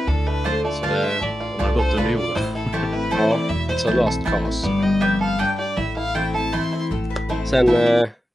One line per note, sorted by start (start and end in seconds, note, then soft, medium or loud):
0.07 0.86 D2 medium
0.07 0.44 D3 medium
0.07 0.61 D4 medium
0.07 0.28 A4 medium
0.27 0.64 A3 medium
0.27 0.47 B4 medium
0.44 0.64 D3 medium
0.44 0.54 A3 medium
0.44 0.64 A3 loud
0.44 0.65 D4 loud
0.44 0.54 F4 medium
0.44 0.99 F4 medium
0.44 0.63 F4 loud
0.44 0.64 C5 medium
0.44 0.54 D5 loud
0.44 0.55 A5 medium
0.64 2.05 A3 medium
0.64 0.83 D4 soft
0.64 0.82 F4 medium
0.64 0.85 D5 medium
0.83 1.02 D3 medium
0.83 0.92 A3 medium
0.83 1.02 A3 medium
0.83 1.20 D4 medium
0.83 1.02 D4 loud
0.83 0.92 F4 medium
0.83 1.02 F4 medium
0.83 0.93 D5 medium
0.83 1.05 F5 loud
0.83 0.93 A5 loud
1.03 1.21 D4 medium
1.03 1.39 F4 medium
1.03 1.21 F4 medium
1.03 1.23 E5 loud
1.21 1.48 A1 medium
1.21 1.94 A2 medium
1.21 1.58 D4 medium
1.21 1.78 D5 medium
1.40 1.93 F4 medium
1.59 1.92 C2 medium
1.59 1.78 D3 medium
1.59 1.68 A3 medium
1.59 1.78 A3 medium
1.59 1.96 D4 medium
1.59 1.78 D4 medium
1.59 1.69 F4 medium
1.59 1.77 F4 loud
1.59 1.69 D5 medium
1.59 1.69 A5 medium
1.79 1.97 D4 medium
1.79 1.96 F4 medium
1.79 3.11 A4 medium
1.79 1.99 C5 medium
1.97 2.30 B1 medium
1.97 2.16 D3 medium
1.97 2.06 A3 medium
1.97 2.16 A3 loud
1.97 2.35 D4 medium
1.97 2.17 D4 medium
1.97 2.07 F4 medium
1.97 2.16 F4 loud
1.97 2.16 B4 medium
1.97 2.07 D5 medium
1.97 2.07 A5 medium
2.16 2.36 D4 soft
2.16 2.35 F4 medium
2.16 2.37 D5 loud
2.35 3.15 A1 loud
2.35 3.08 A2 medium
2.35 2.54 E4 medium
2.35 2.54 C5 medium
2.55 2.92 E4 medium
2.55 2.74 A4 medium
2.73 2.92 E3 medium
2.73 2.82 A3 medium
2.73 2.92 A3 medium
2.73 3.27 A3 medium
2.73 2.93 C4 medium
2.73 2.82 E4 medium
2.73 2.92 E4 medium
2.73 2.94 G4 medium
2.73 2.83 C5 loud
2.73 2.83 A5 medium
2.93 3.11 C4 medium
2.93 3.11 E4 medium
2.93 3.30 E4 medium
2.93 3.13 B4 medium
3.11 3.47 E3 loud
3.11 3.20 A3 medium
3.11 3.47 A3 loud
3.11 3.48 C4 loud
3.11 3.21 E4 medium
3.11 3.48 E4 loud
3.11 3.65 A4 medium
3.11 3.33 C5 medium
3.11 3.21 C5 medium
3.11 3.21 A5 medium
3.31 3.48 E4 medium
3.31 3.50 D5 loud
3.49 3.76 E1 medium
3.49 4.22 E2 medium
3.49 3.68 E4 medium
3.49 3.68 E5 medium
3.68 3.86 E4 medium
3.68 3.79 C5 medium
3.86 4.20 B1 medium
3.86 4.06 E3 medium
3.86 3.96 A3 medium
3.86 4.06 A3 loud
3.86 4.07 C4 loud
3.86 3.96 E4 medium
3.86 4.24 E4 medium
3.86 4.06 E4 loud
3.86 3.96 C5 medium
3.86 3.97 A5 medium
4.06 4.25 C4 medium
4.06 4.25 E4 medium
4.06 4.59 A4 medium
4.25 4.58 A1 medium
4.25 4.44 E3 loud
4.25 4.34 A3 medium
4.25 4.44 A3 loud
4.25 4.45 C4 loud
4.25 4.35 E4 medium
4.25 4.44 E4 medium
4.25 4.44 E4 loud
4.25 4.35 C5 loud
4.25 4.35 A5 loud
4.45 4.63 C4 soft
4.45 4.63 E4 medium
4.63 5.42 G1 loud
4.63 5.01 G2 medium
4.63 5.00 B3 medium
4.63 4.84 D5 medium
4.82 5.36 G4 medium
4.82 5.02 D#5 medium
5.00 5.38 F2 medium
5.00 5.10 B3 medium
5.00 5.55 B3 medium
5.00 5.10 G4 loud
5.00 5.11 D5 loud
5.00 5.20 E5 medium
5.00 5.11 G5 loud
5.20 5.73 A4 medium
5.20 5.40 F5 medium
5.38 5.75 G2 loud
5.38 5.48 B3 medium
5.38 5.77 D4 medium
5.38 5.48 G4 medium
5.38 5.48 D5 medium
5.38 5.58 G5 medium
5.38 5.49 G5 loud
5.58 5.77 G4 medium
5.58 5.78 D5 loud
5.77 6.56 A1 loud
5.77 6.49 A2 medium
5.77 5.95 E4 medium
5.77 5.96 E5 medium
5.96 6.14 E4 medium
5.96 6.17 F5 loud
6.14 6.34 E3 medium
6.14 6.24 A3 medium
6.14 6.34 A3 medium
6.14 6.34 C4 medium
6.14 6.24 E4 medium
6.14 6.52 E4 medium
6.14 6.34 E4 loud
6.14 6.24 C5 medium
6.14 6.34 G5 medium
6.14 6.25 A5 medium
6.34 6.53 C4 medium
6.34 6.52 E4 medium
6.34 6.87 A4 medium
6.34 6.54 A5 medium
6.52 6.89 E3 medium
6.52 6.62 A3 medium
6.52 6.89 A3 medium
6.52 6.90 C4 medium
6.52 6.62 E4 medium
6.52 6.71 E4 medium
6.52 6.90 E4 loud
6.52 6.62 C5 medium
6.52 6.62 A5 loud
6.52 6.82 C6 medium
6.72 6.91 E4 medium
6.91 7.70 A1 medium
6.91 7.64 A2 medium
6.91 7.11 A4 medium
7.10 7.28 B4 medium
7.29 7.48 E3 loud
7.29 7.48 A3 loud
7.29 7.38 A3 medium
7.29 7.48 C4 loud
7.29 7.47 E4 loud
7.29 7.38 E4 medium
7.29 7.56 C5 medium
7.48 7.66 C4 medium
7.48 7.66 E4 medium
7.66 7.85 E3 medium
7.66 7.86 A3 medium
7.66 7.76 A3 medium
7.66 7.86 C4 loud
7.66 7.85 E4 loud
7.66 7.76 E4 medium
7.66 7.88 E5 medium
7.86 8.02 C4 soft
7.86 8.02 E4 medium
7.86 8.02 D5 loud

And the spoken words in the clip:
Så det... Den har gått under jorden. ja, it's a lost cause. Mm. Sen, eh,